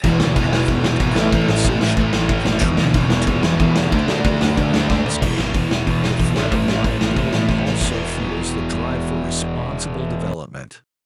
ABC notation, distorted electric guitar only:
X:1
M:4/4
L:1/8
Q:1/4=185
K:A
V:1 name="Distorted electric guitar" clef=bass
[E,,B,,E,] [E,,B,,E,] [E,,B,,E,] [E,,B,,E,] [E,,B,,E,] [E,,B,,E,] [E,,B,,E,] [A,,E,A,] | [A,,E,A,] [A,,E,A,] [A,,E,A,] [A,,E,A,] [A,,E,A,] [A,,E,A,] [A,,E,A,] [A,,E,A,] | [E,,B,,E,] [E,,B,,E,] [E,,B,,E,] [E,,B,,E,] [E,,B,,E,] [E,,B,,E,] [E,,B,,E,] [E,,B,,E,] | [D,A,D] [D,A,D] [D,A,D] [D,A,D] [D,A,D] [D,A,D] [D,A,D] [D,A,D] |
[E,,B,,E,] [E,,B,,E,] [E,,B,,E,] [E,,B,,E,] [E,,B,,E,] [E,,B,,E,] [E,,B,,E,] [A,,E,A,] | [A,,E,A,] [A,,E,A,] [A,,E,A,] [A,,E,A,] [A,,E,A,] [A,,E,A,] [A,,E,A,] [A,,E,A,] | [E,,B,,E,]8- | [E,,B,,E,]8 |]